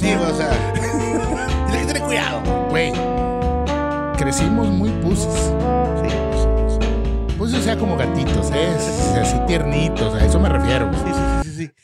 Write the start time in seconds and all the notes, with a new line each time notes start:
Already playing: A1 A2
0.02 F#3 C4 D#4, closed hi-hat
0.27 A#3, closed hi-hat
0.50 G1 G3 A#3 F4 A4, kick, cross-stick, closed hi-hat
0.76 A#3, closed hi-hat
0.99 A#3 F4 A4, closed hi-hat
1.24 C4, kick, closed hi-hat
1.48 D2 D3, kick, cross-stick, closed hi-hat
1.73 A#3 F4 A4, closed hi-hat
1.96 D4, closed hi-hat
2.21 C4, cross-stick, closed hi-hat
2.45 G1 G2 F3 B3 C#4, kick, closed hi-hat
2.69 closed hi-hat
2.93 F3 B3 C#4, cross-stick, closed hi-hat
3.17 kick, closed hi-hat
3.42 D2 D3, kick, closed hi-hat
3.66 F3 B3 D4, cross-stick, closed hi-hat
3.91 closed hi-hat
4.14 C#4, kick, closed hi-hat
4.39 F#1 F#2 E3 A3 C#4, kick, cross-stick, closed hi-hat
4.63 closed hi-hat
4.87 E3 A3 C#4, closed hi-hat
5.11 A3, kick, closed hi-hat
5.35 C#2 C#3, kick, cross-stick, closed hi-hat
5.60 E3 A3 B3 C#4, closed hi-hat
5.84 A3, closed hi-hat
6.08 G3 A3 C#4, cross-stick, closed hi-hat
6.32 A1 A2, kick, closed hi-hat
6.57 closed hi-hat
6.81 G3 A#3 C#4, cross-stick, closed hi-hat
7.05 kick, closed hi-hat
7.28 E2 E3, kick, closed hi-hat
7.53 G3 A#3 C#4, cross-stick, closed hi-hat
7.78 A#3, closed hi-hat
8.02 F#3 C#4 E4, closed hi-hat
8.26 D2 D3 A3, kick, cross-stick, closed hi-hat
8.51 A3, closed hi-hat
8.75 closed hi-hat
8.97 F#3 B3 C#4 E4, kick, closed hi-hat
9.23 A1 A2, kick, cross-stick, closed hi-hat
9.48 A3, closed hi-hat
9.72 F#3 C#4 E4, closed hi-hat
9.96 A3, cross-stick, closed hi-hat
10.20 D2 D3 F#3 A3 C#4 E4, kick, closed hi-hat
10.44 C#4, closed hi-hat
10.69 cross-stick, closed hi-hat
10.93 G3 C#4 E4, kick, closed hi-hat
11.17 A1 A2, kick, closed hi-hat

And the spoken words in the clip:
sí, güey, o sea, tienes que tener cuidado, güey. Güey, crecimos muy pusis. Sí, güey, sí, sí. Pues o sea, como gatitos, ¿eh? Sí, Así tiernitos, a eso me refiero, güey. Sí, sí, sí, sí, sí.